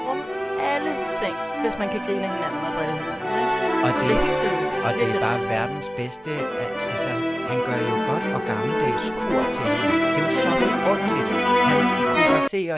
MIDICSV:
0, 0, Header, 1, 6, 480
1, 0, Start_track
1, 0, Key_signature, 1, "major"
1, 0, Tempo, 485044
1, 317, Time_signature, 6, 3, 24, 8
1, 3670, Tempo, 506329
1, 6081, Key_signature, 1, "minor"
1, 6550, Tempo, 485437
1, 8950, Tempo, 476569
1, 12276, End_track
2, 0, Start_track
2, 0, Title_t, "Violin section"
2, 0, Program_c, 0, 48
2, 60, Note_on_c, 0, 74, 32
2, 61, Note_on_c, 0, 66, 34
2, 311, Note_off_c, 0, 66, 0
2, 311, Note_off_c, 0, 74, 0
2, 315, Note_on_c, 0, 71, 44
2, 315, Note_on_c, 0, 76, 48
2, 1723, Note_off_c, 0, 71, 0
2, 1723, Note_off_c, 0, 76, 0
2, 1766, Note_on_c, 0, 74, 46
2, 1769, Note_off_c, 0, 74, 0
2, 1769, Note_on_c, 0, 74, 47
2, 2471, Note_off_c, 0, 74, 0
2, 2483, Note_on_c, 0, 74, 55
2, 2485, Note_on_c, 0, 71, 51
2, 3173, Note_off_c, 0, 74, 0
2, 3185, Note_on_c, 0, 69, 66
2, 3186, Note_on_c, 0, 76, 66
2, 3188, Note_off_c, 0, 71, 0
2, 3868, Note_off_c, 0, 69, 0
2, 3868, Note_off_c, 0, 76, 0
2, 3904, Note_on_c, 0, 74, 62
2, 3910, Note_on_c, 0, 72, 64
2, 4614, Note_off_c, 0, 72, 0
2, 4625, Note_off_c, 0, 74, 0
2, 4631, Note_on_c, 0, 71, 51
2, 4636, Note_on_c, 0, 74, 50
2, 5299, Note_off_c, 0, 74, 0
2, 5310, Note_off_c, 0, 71, 0
2, 5366, Note_on_c, 0, 74, 51
2, 5586, Note_off_c, 0, 74, 0
2, 5601, Note_on_c, 0, 71, 49
2, 5837, Note_off_c, 0, 71, 0
2, 5837, Note_on_c, 0, 69, 44
2, 6080, Note_off_c, 0, 69, 0
2, 6197, Note_on_c, 0, 72, 61
2, 6245, Note_off_c, 0, 72, 0
2, 6315, Note_on_c, 0, 71, 59
2, 6544, Note_on_c, 0, 74, 72
2, 6545, Note_off_c, 0, 71, 0
2, 6784, Note_on_c, 0, 76, 65
2, 6788, Note_off_c, 0, 74, 0
2, 7269, Note_off_c, 0, 76, 0
2, 7275, Note_on_c, 0, 71, 74
2, 7510, Note_off_c, 0, 71, 0
2, 7519, Note_on_c, 0, 69, 79
2, 7988, Note_off_c, 0, 69, 0
2, 7988, Note_on_c, 0, 67, 70
2, 8232, Note_off_c, 0, 67, 0
2, 8232, Note_on_c, 0, 69, 75
2, 8949, Note_off_c, 0, 69, 0
2, 9073, Note_on_c, 0, 72, 73
2, 9121, Note_off_c, 0, 72, 0
2, 9204, Note_on_c, 0, 71, 66
2, 9284, Note_off_c, 0, 71, 0
2, 9432, Note_on_c, 0, 74, 83
2, 9665, Note_off_c, 0, 74, 0
2, 9685, Note_on_c, 0, 76, 75
2, 10147, Note_off_c, 0, 76, 0
2, 10156, Note_on_c, 0, 72, 91
2, 10389, Note_off_c, 0, 72, 0
2, 10398, Note_on_c, 0, 71, 81
2, 10479, Note_off_c, 0, 71, 0
2, 10646, Note_on_c, 0, 67, 81
2, 10871, Note_on_c, 0, 69, 86
2, 10875, Note_off_c, 0, 67, 0
2, 11105, Note_on_c, 0, 71, 100
2, 11113, Note_off_c, 0, 69, 0
2, 11816, Note_off_c, 0, 71, 0
2, 11943, Note_on_c, 0, 75, 92
2, 12056, Note_on_c, 0, 73, 81
2, 12059, Note_off_c, 0, 75, 0
2, 12276, Note_off_c, 0, 73, 0
2, 12276, End_track
3, 0, Start_track
3, 0, Title_t, "Violin section"
3, 0, Program_c, 1, 48
3, 68, Note_on_c, 1, 78, 32
3, 299, Note_on_c, 1, 79, 50
3, 315, Note_off_c, 1, 78, 0
3, 2429, Note_off_c, 1, 79, 0
3, 2488, Note_on_c, 1, 79, 55
3, 3176, Note_off_c, 1, 79, 0
3, 3192, Note_on_c, 1, 81, 67
3, 3872, Note_off_c, 1, 81, 0
3, 3908, Note_on_c, 1, 81, 63
3, 4613, Note_off_c, 1, 81, 0
3, 4624, Note_on_c, 1, 79, 57
3, 5883, Note_off_c, 1, 79, 0
3, 6190, Note_on_c, 1, 72, 66
3, 6304, Note_off_c, 1, 72, 0
3, 6313, Note_on_c, 1, 71, 58
3, 6389, Note_off_c, 1, 71, 0
3, 6552, Note_on_c, 1, 74, 73
3, 6787, Note_off_c, 1, 74, 0
3, 6791, Note_on_c, 1, 76, 65
3, 7272, Note_off_c, 1, 76, 0
3, 7280, Note_on_c, 1, 71, 66
3, 7359, Note_off_c, 1, 71, 0
3, 7511, Note_on_c, 1, 69, 84
3, 7984, Note_off_c, 1, 69, 0
3, 8003, Note_on_c, 1, 67, 75
3, 8082, Note_off_c, 1, 67, 0
3, 8238, Note_on_c, 1, 69, 80
3, 8938, Note_off_c, 1, 69, 0
3, 9080, Note_on_c, 1, 72, 80
3, 9189, Note_off_c, 1, 72, 0
3, 9192, Note_on_c, 1, 71, 75
3, 9432, Note_off_c, 1, 71, 0
3, 9442, Note_on_c, 1, 74, 88
3, 9663, Note_on_c, 1, 76, 81
3, 9675, Note_off_c, 1, 74, 0
3, 10136, Note_off_c, 1, 76, 0
3, 10148, Note_on_c, 1, 72, 90
3, 10228, Note_off_c, 1, 72, 0
3, 10385, Note_on_c, 1, 71, 89
3, 10465, Note_off_c, 1, 71, 0
3, 10636, Note_on_c, 1, 67, 85
3, 10716, Note_off_c, 1, 67, 0
3, 10862, Note_on_c, 1, 69, 90
3, 10942, Note_off_c, 1, 69, 0
3, 11097, Note_on_c, 1, 71, 113
3, 11811, Note_off_c, 1, 71, 0
3, 11941, Note_on_c, 1, 75, 95
3, 12058, Note_off_c, 1, 75, 0
3, 12060, Note_on_c, 1, 73, 76
3, 12141, Note_off_c, 1, 73, 0
3, 12276, End_track
4, 0, Start_track
4, 0, Title_t, "Viola section"
4, 0, Program_c, 2, 48
4, 77, Note_on_c, 2, 66, 58
4, 302, Note_off_c, 2, 66, 0
4, 310, Note_on_c, 2, 67, 67
4, 798, Note_off_c, 2, 67, 0
4, 799, Note_on_c, 2, 66, 66
4, 1034, Note_on_c, 2, 64, 59
4, 1041, Note_off_c, 2, 66, 0
4, 1521, Note_off_c, 2, 64, 0
4, 1521, Note_on_c, 2, 62, 59
4, 1755, Note_on_c, 2, 59, 71
4, 1757, Note_off_c, 2, 62, 0
4, 2227, Note_off_c, 2, 59, 0
4, 2246, Note_on_c, 2, 64, 74
4, 2476, Note_on_c, 2, 62, 65
4, 2481, Note_off_c, 2, 64, 0
4, 2948, Note_off_c, 2, 62, 0
4, 2950, Note_on_c, 2, 64, 77
4, 3029, Note_off_c, 2, 64, 0
4, 3180, Note_on_c, 2, 66, 85
4, 3657, Note_off_c, 2, 66, 0
4, 3659, Note_on_c, 2, 64, 89
4, 3901, Note_off_c, 2, 64, 0
4, 3906, Note_on_c, 2, 62, 91
4, 4145, Note_off_c, 2, 62, 0
4, 4145, Note_on_c, 2, 66, 86
4, 4623, Note_on_c, 2, 67, 71
4, 4627, Note_off_c, 2, 66, 0
4, 5340, Note_off_c, 2, 67, 0
4, 6078, Note_on_c, 2, 64, 55
4, 6081, Note_on_c, 2, 71, 55
4, 6190, Note_off_c, 2, 64, 0
4, 6191, Note_off_c, 2, 71, 0
4, 6196, Note_on_c, 2, 67, 51
4, 6200, Note_on_c, 2, 76, 51
4, 6313, Note_on_c, 2, 71, 47
4, 6316, Note_off_c, 2, 67, 0
4, 6316, Note_on_c, 2, 64, 46
4, 6318, Note_off_c, 2, 76, 0
4, 6432, Note_off_c, 2, 71, 0
4, 6434, Note_off_c, 2, 64, 0
4, 6434, Note_on_c, 2, 67, 49
4, 6434, Note_on_c, 2, 76, 50
4, 6548, Note_on_c, 2, 64, 47
4, 6548, Note_on_c, 2, 71, 54
4, 6550, Note_off_c, 2, 67, 0
4, 6550, Note_off_c, 2, 76, 0
4, 6661, Note_off_c, 2, 64, 0
4, 6661, Note_off_c, 2, 71, 0
4, 6661, Note_on_c, 2, 67, 51
4, 6665, Note_on_c, 2, 76, 52
4, 6779, Note_on_c, 2, 71, 53
4, 6782, Note_on_c, 2, 64, 52
4, 6786, Note_off_c, 2, 67, 0
4, 6788, Note_off_c, 2, 76, 0
4, 6905, Note_off_c, 2, 71, 0
4, 6906, Note_off_c, 2, 64, 0
4, 6911, Note_on_c, 2, 67, 48
4, 6913, Note_on_c, 2, 76, 48
4, 7027, Note_on_c, 2, 64, 48
4, 7027, Note_on_c, 2, 71, 48
4, 7031, Note_off_c, 2, 67, 0
4, 7032, Note_off_c, 2, 76, 0
4, 7141, Note_off_c, 2, 64, 0
4, 7141, Note_off_c, 2, 71, 0
4, 7148, Note_on_c, 2, 67, 55
4, 7152, Note_on_c, 2, 76, 51
4, 7266, Note_on_c, 2, 71, 52
4, 7268, Note_on_c, 2, 64, 53
4, 7270, Note_off_c, 2, 67, 0
4, 7272, Note_off_c, 2, 76, 0
4, 7390, Note_off_c, 2, 64, 0
4, 7390, Note_off_c, 2, 71, 0
4, 7397, Note_on_c, 2, 67, 58
4, 7400, Note_on_c, 2, 76, 53
4, 7513, Note_on_c, 2, 71, 62
4, 7514, Note_on_c, 2, 63, 58
4, 7515, Note_off_c, 2, 67, 0
4, 7517, Note_off_c, 2, 76, 0
4, 7625, Note_off_c, 2, 71, 0
4, 7626, Note_off_c, 2, 63, 0
4, 7642, Note_on_c, 2, 66, 52
4, 7644, Note_on_c, 2, 69, 52
4, 7759, Note_off_c, 2, 66, 0
4, 7759, Note_off_c, 2, 69, 0
4, 7761, Note_on_c, 2, 71, 49
4, 7766, Note_on_c, 2, 63, 54
4, 7878, Note_off_c, 2, 71, 0
4, 7880, Note_on_c, 2, 66, 52
4, 7881, Note_off_c, 2, 63, 0
4, 7883, Note_on_c, 2, 69, 54
4, 7998, Note_off_c, 2, 66, 0
4, 7999, Note_off_c, 2, 69, 0
4, 8001, Note_on_c, 2, 63, 53
4, 8001, Note_on_c, 2, 71, 57
4, 8110, Note_off_c, 2, 63, 0
4, 8110, Note_off_c, 2, 71, 0
4, 8122, Note_on_c, 2, 66, 52
4, 8124, Note_on_c, 2, 69, 56
4, 8238, Note_off_c, 2, 66, 0
4, 8239, Note_off_c, 2, 69, 0
4, 8245, Note_on_c, 2, 71, 59
4, 8247, Note_on_c, 2, 63, 60
4, 8360, Note_off_c, 2, 71, 0
4, 8361, Note_off_c, 2, 63, 0
4, 8368, Note_on_c, 2, 69, 56
4, 8370, Note_on_c, 2, 66, 51
4, 8481, Note_off_c, 2, 69, 0
4, 8482, Note_off_c, 2, 66, 0
4, 8487, Note_on_c, 2, 63, 54
4, 8488, Note_on_c, 2, 71, 56
4, 8592, Note_off_c, 2, 63, 0
4, 8593, Note_off_c, 2, 71, 0
4, 8603, Note_on_c, 2, 66, 61
4, 8606, Note_on_c, 2, 69, 60
4, 8718, Note_off_c, 2, 66, 0
4, 8719, Note_off_c, 2, 69, 0
4, 8729, Note_on_c, 2, 63, 57
4, 8729, Note_on_c, 2, 71, 55
4, 8836, Note_on_c, 2, 69, 60
4, 8837, Note_on_c, 2, 66, 60
4, 8840, Note_off_c, 2, 63, 0
4, 8840, Note_off_c, 2, 71, 0
4, 8948, Note_on_c, 2, 71, 62
4, 8953, Note_off_c, 2, 66, 0
4, 8953, Note_off_c, 2, 69, 0
4, 8955, Note_on_c, 2, 64, 68
4, 9062, Note_off_c, 2, 71, 0
4, 9066, Note_off_c, 2, 64, 0
4, 9070, Note_on_c, 2, 76, 60
4, 9073, Note_on_c, 2, 67, 62
4, 9192, Note_off_c, 2, 76, 0
4, 9193, Note_off_c, 2, 67, 0
4, 9196, Note_on_c, 2, 64, 59
4, 9199, Note_on_c, 2, 71, 64
4, 9315, Note_off_c, 2, 64, 0
4, 9317, Note_off_c, 2, 71, 0
4, 9329, Note_on_c, 2, 67, 61
4, 9333, Note_on_c, 2, 76, 65
4, 9441, Note_off_c, 2, 67, 0
4, 9443, Note_off_c, 2, 76, 0
4, 9444, Note_on_c, 2, 71, 64
4, 9447, Note_on_c, 2, 64, 61
4, 9550, Note_off_c, 2, 71, 0
4, 9551, Note_off_c, 2, 64, 0
4, 9578, Note_on_c, 2, 76, 60
4, 9580, Note_on_c, 2, 67, 60
4, 9684, Note_off_c, 2, 76, 0
4, 9684, Note_on_c, 2, 71, 72
4, 9685, Note_off_c, 2, 67, 0
4, 9686, Note_on_c, 2, 64, 67
4, 9796, Note_off_c, 2, 71, 0
4, 9797, Note_off_c, 2, 64, 0
4, 9802, Note_on_c, 2, 76, 63
4, 9804, Note_on_c, 2, 67, 61
4, 9915, Note_off_c, 2, 76, 0
4, 9916, Note_off_c, 2, 67, 0
4, 9921, Note_on_c, 2, 71, 64
4, 9923, Note_on_c, 2, 64, 65
4, 10027, Note_off_c, 2, 71, 0
4, 10028, Note_off_c, 2, 64, 0
4, 10035, Note_on_c, 2, 67, 67
4, 10038, Note_on_c, 2, 76, 72
4, 10150, Note_on_c, 2, 71, 68
4, 10152, Note_off_c, 2, 67, 0
4, 10152, Note_on_c, 2, 64, 66
4, 10154, Note_off_c, 2, 76, 0
4, 10270, Note_off_c, 2, 71, 0
4, 10271, Note_off_c, 2, 64, 0
4, 10281, Note_on_c, 2, 76, 66
4, 10283, Note_on_c, 2, 67, 68
4, 10378, Note_off_c, 2, 76, 0
4, 10390, Note_on_c, 2, 76, 75
4, 10394, Note_on_c, 2, 64, 77
4, 10397, Note_off_c, 2, 67, 0
4, 10502, Note_off_c, 2, 76, 0
4, 10504, Note_off_c, 2, 64, 0
4, 10515, Note_on_c, 2, 67, 74
4, 10516, Note_on_c, 2, 79, 68
4, 10633, Note_off_c, 2, 67, 0
4, 10633, Note_off_c, 2, 79, 0
4, 10636, Note_on_c, 2, 76, 71
4, 10641, Note_on_c, 2, 64, 65
4, 10745, Note_on_c, 2, 67, 72
4, 10748, Note_on_c, 2, 79, 70
4, 10754, Note_off_c, 2, 76, 0
4, 10756, Note_off_c, 2, 64, 0
4, 10869, Note_off_c, 2, 67, 0
4, 10869, Note_on_c, 2, 76, 67
4, 10870, Note_off_c, 2, 79, 0
4, 10870, Note_on_c, 2, 64, 72
4, 10983, Note_off_c, 2, 64, 0
4, 10983, Note_off_c, 2, 76, 0
4, 10992, Note_on_c, 2, 79, 72
4, 10993, Note_on_c, 2, 67, 68
4, 11103, Note_on_c, 2, 64, 75
4, 11107, Note_on_c, 2, 76, 74
4, 11113, Note_off_c, 2, 67, 0
4, 11113, Note_off_c, 2, 79, 0
4, 11227, Note_on_c, 2, 79, 68
4, 11228, Note_off_c, 2, 64, 0
4, 11229, Note_on_c, 2, 67, 70
4, 11231, Note_off_c, 2, 76, 0
4, 11344, Note_on_c, 2, 64, 67
4, 11346, Note_on_c, 2, 76, 73
4, 11350, Note_off_c, 2, 79, 0
4, 11351, Note_off_c, 2, 67, 0
4, 11460, Note_off_c, 2, 64, 0
4, 11461, Note_off_c, 2, 76, 0
4, 11468, Note_on_c, 2, 79, 72
4, 11474, Note_on_c, 2, 67, 73
4, 11590, Note_on_c, 2, 76, 72
4, 11591, Note_off_c, 2, 79, 0
4, 11594, Note_off_c, 2, 67, 0
4, 11594, Note_on_c, 2, 64, 72
4, 11712, Note_off_c, 2, 76, 0
4, 11714, Note_off_c, 2, 64, 0
4, 11716, Note_on_c, 2, 67, 75
4, 11722, Note_on_c, 2, 79, 72
4, 11835, Note_off_c, 2, 67, 0
4, 11836, Note_on_c, 2, 66, 81
4, 11836, Note_on_c, 2, 76, 88
4, 11838, Note_off_c, 2, 79, 0
4, 11916, Note_off_c, 2, 66, 0
4, 11917, Note_off_c, 2, 76, 0
4, 12077, Note_on_c, 2, 76, 70
4, 12078, Note_on_c, 2, 66, 77
4, 12157, Note_off_c, 2, 76, 0
4, 12159, Note_off_c, 2, 66, 0
4, 12276, End_track
5, 0, Start_track
5, 0, Title_t, "Cello section"
5, 0, Program_c, 3, 48
5, 72, Note_on_c, 3, 50, 41
5, 317, Note_off_c, 3, 50, 0
5, 320, Note_on_c, 3, 43, 47
5, 1004, Note_off_c, 3, 43, 0
5, 1043, Note_on_c, 3, 45, 41
5, 1761, Note_on_c, 3, 47, 50
5, 1764, Note_off_c, 3, 45, 0
5, 3180, Note_on_c, 3, 48, 68
5, 3183, Note_off_c, 3, 47, 0
5, 3866, Note_off_c, 3, 48, 0
5, 3905, Note_on_c, 3, 50, 60
5, 4612, Note_off_c, 3, 50, 0
5, 4628, Note_on_c, 3, 43, 55
5, 5885, Note_off_c, 3, 43, 0
5, 6203, Note_on_c, 3, 60, 69
5, 6250, Note_off_c, 3, 60, 0
5, 6319, Note_on_c, 3, 59, 68
5, 6547, Note_off_c, 3, 59, 0
5, 6550, Note_on_c, 3, 62, 85
5, 6629, Note_off_c, 3, 62, 0
5, 6794, Note_on_c, 3, 64, 65
5, 7264, Note_off_c, 3, 64, 0
5, 7268, Note_on_c, 3, 59, 82
5, 7506, Note_off_c, 3, 59, 0
5, 7506, Note_on_c, 3, 57, 85
5, 7989, Note_on_c, 3, 55, 91
5, 7991, Note_off_c, 3, 57, 0
5, 8069, Note_off_c, 3, 55, 0
5, 8229, Note_on_c, 3, 57, 83
5, 8934, Note_off_c, 3, 57, 0
5, 9075, Note_on_c, 3, 60, 86
5, 9186, Note_off_c, 3, 60, 0
5, 9195, Note_on_c, 3, 59, 94
5, 9434, Note_off_c, 3, 59, 0
5, 9435, Note_on_c, 3, 62, 112
5, 9671, Note_on_c, 3, 64, 93
5, 9672, Note_off_c, 3, 62, 0
5, 10144, Note_on_c, 3, 60, 101
5, 10150, Note_off_c, 3, 64, 0
5, 10384, Note_on_c, 3, 59, 94
5, 10388, Note_off_c, 3, 60, 0
5, 10618, Note_on_c, 3, 55, 107
5, 10628, Note_off_c, 3, 59, 0
5, 10853, Note_on_c, 3, 57, 118
5, 10865, Note_off_c, 3, 55, 0
5, 11104, Note_off_c, 3, 57, 0
5, 11105, Note_on_c, 3, 59, 118
5, 11830, Note_off_c, 3, 59, 0
5, 11948, Note_on_c, 3, 63, 111
5, 12061, Note_off_c, 3, 63, 0
5, 12070, Note_on_c, 3, 61, 104
5, 12276, Note_off_c, 3, 61, 0
5, 12276, End_track
6, 0, Start_track
6, 0, Title_t, "Double bass section"
6, 0, Program_c, 4, 48
6, 0, Note_on_c, 4, 38, 55
6, 117, Note_off_c, 4, 38, 0
6, 317, Note_on_c, 4, 31, 49
6, 1003, Note_off_c, 4, 31, 0
6, 1036, Note_on_c, 4, 33, 44
6, 1757, Note_on_c, 4, 35, 54
6, 1761, Note_off_c, 4, 33, 0
6, 3181, Note_off_c, 4, 35, 0
6, 3184, Note_on_c, 4, 36, 69
6, 3868, Note_off_c, 4, 36, 0
6, 3903, Note_on_c, 4, 38, 58
6, 4611, Note_off_c, 4, 38, 0
6, 4621, Note_on_c, 4, 31, 58
6, 5882, Note_off_c, 4, 31, 0
6, 6075, Note_on_c, 4, 28, 65
6, 7470, Note_off_c, 4, 28, 0
6, 7506, Note_on_c, 4, 30, 72
6, 8918, Note_off_c, 4, 30, 0
6, 8943, Note_on_c, 4, 28, 80
6, 10358, Note_off_c, 4, 28, 0
6, 10385, Note_on_c, 4, 31, 88
6, 11802, Note_off_c, 4, 31, 0
6, 11832, Note_on_c, 4, 33, 95
6, 11913, Note_off_c, 4, 33, 0
6, 12067, Note_on_c, 4, 33, 82
6, 12147, Note_off_c, 4, 33, 0
6, 12276, End_track
0, 0, End_of_file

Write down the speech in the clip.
rumme alle ting, hvis man kan grine af hinanden og drille hinanden, ikke? Og Man bliver helt jaloux. Og det er Virkelig bare verdens bedste, altså han gør jo godt og gammeldags kur til hende. Det er jo så Mhm. mm-hmm. vidunderligt. Han Mhm. mm. kuraserer